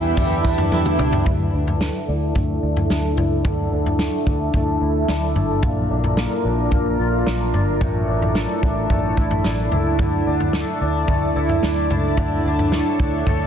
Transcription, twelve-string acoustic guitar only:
Already playing: E2 G3 D4 E4
0.17 G3
0.45 D4
0.72 E4
0.99 D4
1.26 D3
1.54 D4
1.81 A3
2.08 D4
2.36 A3
2.63 E4
2.90 D4
3.17 E4
3.45 D3
3.72 D4
3.99 A3
4.27 D4
4.54 A3
4.82 E4
5.09 D4
5.36 E4
5.63 A#2
5.90 D4
6.18 A#3
6.44 D4
6.72 A#3
6.99 F4
7.26 D4
7.54 F4
7.81 A2
8.08 D4
8.35 A3
8.63 D4
8.90 A3
9.17 E4
9.45 D4
9.72 E4
9.99 D3
10.27 D4
10.54 A3
10.81 D4
11.09 A3
11.36 E4
11.63 D4
11.91 E4
12.18 D3
12.46 D4
12.73 A3
12.99 D4
13.27 A3

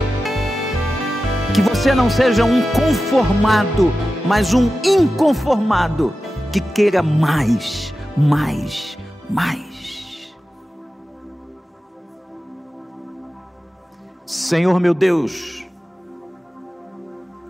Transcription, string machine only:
Already playing: B4 D5 G5 D6
1.98 E5 G#5 E6
3.99 C5 E5 A5 E6
5.73 D5 E5
7.97 B4 G5 D6
9.98 E5 G#5 E6

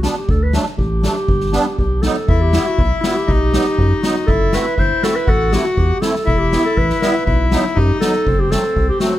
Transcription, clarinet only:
0.03 F#4
0.18 G4
0.31 A4
0.43 B4
0.78 G4
1.79 G4
2.02 A4
2.42 G4
2.67 F#4
2.80 E4
3.02 G4
4.02 F#4
4.27 A4
4.55 B4
4.80 C5
5.04 A4
5.16 B4
5.29 A4
5.53 G4
5.64 F#4
5.78 G4
6.02 A4
6.39 G4
6.66 A4
6.78 B4
7.01 B4
7.76 G4
8.01 A4
8.40 G4
8.51 A4
8.89 G4
9.01 F#4

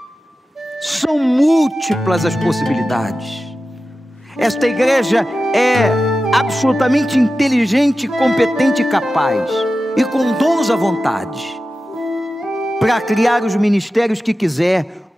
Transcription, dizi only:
0.55 D5
1.00 E5
1.47 G5
1.70 G5
1.95 A5
4.36 D5
4.84 E5
5.32 G5
5.78 A5
6.25 G5
6.47 E5
6.70 D5
8.11 E5
8.55 D5
9.02 C5
9.50 A4
9.97 C5
10.22 D5
10.47 E5
11.94 E5
12.45 G5
12.94 A5

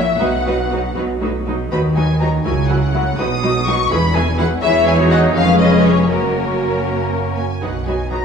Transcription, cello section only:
Already playing: A#2
0.21 B2
0.96 B2
1.21 A2
1.46 B2
1.72 D#3
2.46 C#3
3.19 B2
3.91 E2
4.62 E2
5.35 F2
6.09 F#2
7.62 B2

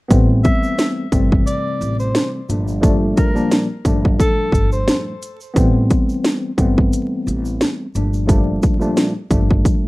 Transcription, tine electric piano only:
0.08 E3 G3 A3 B3 C4
1.12 C3 E3 G3 A3 C4
2.49 A#2 F3 G3 A3 D4
2.80 A#2 F3 G3 A3 D4
3.34 A#2 F3 G3 A#3 D4
3.85 A#2 F3 G3 A3 D4
5.54 E3 G3 A3 B3 C4
6.58 E3 G3 A3 B3 C4
7.95 A#2 F3 G3 A3 D4
8.26 A#2 F3 G3 A3 D4
8.79 A#2 F3 G3 A3 D4
9.30 A#2 F3 G3 A3 D4

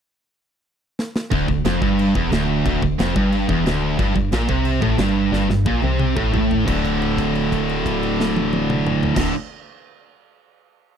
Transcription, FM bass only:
1.31 D1
1.48 D1
1.65 F1
1.82 G1
2.15 E1
2.31 D1
2.66 D1
2.82 D1
3.00 F1
3.16 G1
3.49 E1
3.66 D1
3.99 G1
4.16 G1
4.33 A#1
4.49 C2
4.82 A1
4.99 G1
5.32 G1
5.49 G1
5.66 A#1
5.83 C2
6.17 A1
6.33 A1
6.68 D1
9.17 D1

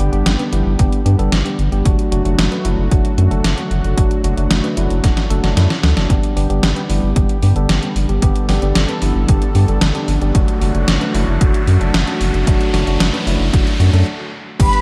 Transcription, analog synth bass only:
0.13 G1
0.26 G1
0.53 G1
0.66 G1
0.79 G1
1.06 G2
1.19 G1
1.32 G1
1.59 G1
1.72 G1
1.85 F#1
2.12 F#1
2.25 F#1
2.38 F#1
2.65 F#1
2.78 F#1
2.91 F#1
3.18 F#2
3.31 F#1
3.44 F#1
3.71 F#1
3.84 F#1
3.98 F#1
4.24 F#1
4.37 F#1
4.51 F#1
4.77 F#1
4.90 F#1
5.04 E1
5.30 F#1
5.44 F#1
5.57 F#2
5.83 D2
5.97 F#1
6.10 G1
6.36 G1
6.50 G1
6.63 G1
6.89 G1
7.03 G1
7.16 G1
7.43 G2
7.56 G1
7.69 G1
7.96 G1
8.09 G1
8.22 G1
8.49 G1
8.62 G1
8.76 G1
9.02 G1
9.15 G1
9.29 G1
9.55 G2
9.68 G1
9.82 G1
10.08 G1
10.22 G1
10.35 F#1
10.61 F#1
10.75 F#1
10.88 F#1
11.14 F#1
11.28 F#1
11.41 F#1
11.68 F#2
11.81 F#1
11.94 F#1
12.21 F#1
12.34 F#1
12.47 F#1
12.74 F#1
12.87 F#1
13.00 F#1
13.27 F#1
13.40 F#1
13.53 F#1
13.80 F#2
13.93 F#2
14.60 G1

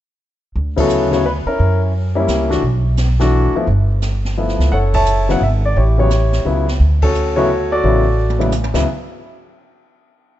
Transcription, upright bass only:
0.56 D2
1.46 muted upright bass stroke
1.59 F#2
2.28 C#2
2.62 B1
3.54 muted upright bass stroke
3.67 G1
4.59 C#2
4.72 F#1
5.40 G#1
5.76 A1
6.45 C#2
6.80 D2
7.83 A1
8.74 D2

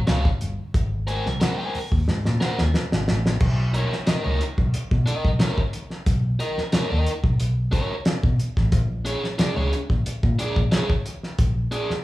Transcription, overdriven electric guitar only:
0.07 F#4 C#5 F5
1.07 A#4 C5 G#5
1.40 A#4 C5 F#5
1.58 A#4 C5 G#5
2.40 A#4 C5 F#5
3.74 D#4 A#4 C#5
4.07 D#4 A#4 D#5
4.24 D#4 A#4 C#5
5.06 D#4 A#4 D#5
5.39 D#4 A#4 C#5
6.39 D#4 A#4 D#5
6.72 D#4 A#4 C#5
6.90 D#4 A#4 D#5
7.71 D#4 A#4 C#5
9.05 D4 G#4 C#5
9.38 D4 G#4 D5
9.56 D4 G#4 C#5
10.39 D4 G#4 D5
10.72 D4 G#4 C#5
11.71 D4 G#4 D5

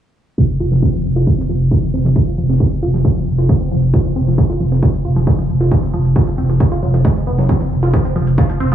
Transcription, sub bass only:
0.60 F1
0.72 F1
1.05 F1
1.16 F1
1.49 F1
1.61 F1
1.94 F1
2.05 F1
2.38 F1
2.49 F1
2.82 F1
2.94 F1
3.27 F1
3.38 F1
3.71 F1
3.83 F1
4.16 F1
4.27 F1
4.60 F1
4.72 F1
5.05 F1
5.16 F1
5.49 F1
5.61 F1
5.94 F1
6.05 F1
6.38 F1
6.50 F1
6.82 F1
6.94 F1
7.27 F1
7.38 F1
7.71 F1
7.83 F1
8.16 F1
8.27 F1
8.60 F1
8.72 F1

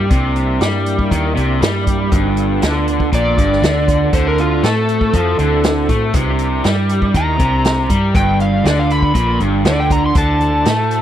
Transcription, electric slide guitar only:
3.15 D5
4.14 C5
4.27 A#4
4.40 F4
4.64 A4
7.17 A#5
8.16 G5
8.42 F5
8.66 D5
8.80 F5
8.91 B5
9.66 D5
9.80 G5
9.92 A#5
10.06 C6
10.18 A5

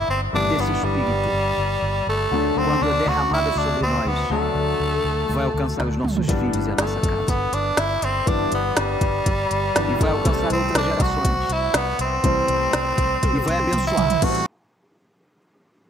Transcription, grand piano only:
Already playing: E3 G3 B3 D4
0.33 E3 G3 B3 D4
2.31 D3 F#3 A3 D4
4.30 D3 F#3 A3 D4
6.28 E3 G3 B3 D4
8.26 E3 G3 B3 D4
9.76 E3 G3 B3 D4
10.25 E3 G3 A3 C4
12.23 E3 G3 A3 C4
14.22 E3 G3 A3 B3
14.29 C4

